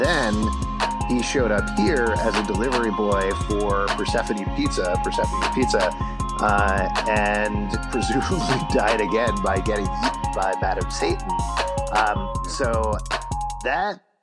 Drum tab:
CC |x-----------------------------------------------|------------------------------------------------|------------------------------------------------|------------------------------------------------|
HH |x--x--x--x--x--x--x-----x--x--x--x--x--x--------|x--x--x--x--x--x--o-----x--x--x--x--x--x--------|x--x--x--x--x--x--x-----x--x--x--x--x--x--------|x--x--x--x--x--x--o-----x--x--x--x--x--x--------|
CP |------------------------x-----------------------|------------------------x-----------x-----------|------------------------x-----------------------|------------------------x-----------x-----------|

CC |------------------------------------------------|------------------------------------------------|------------------------------------------------|------------------------------------------------|
HH |x--x--x--x--x--x--x-----x--x--x--x--x--x--------|x--x--x--x--x--x--o-----x--x--x--x--x--x--------|x--x--x--x--x--x--x-----x--x--x--x--x--x--------|x--x--x--x--x--x--o-----x--x--x--x--x--x--------|
CP |------------------------x-----------------------|------------------------x-----------x-----------|------------------------x-----------------------|------------------------x-----------x-----------|

CC |------------------------------------------------|
HH |x--x--x--x--x--x--x-x-x-x--x--x--x--x--x--------|
CP |------------------------x-----------------------|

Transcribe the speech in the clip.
then he showed up here as a delivery boy for Persephone Pizza, Persephone's Pizza, uh, and presumably died again by getting eaten by Madam Satan. Um, so that,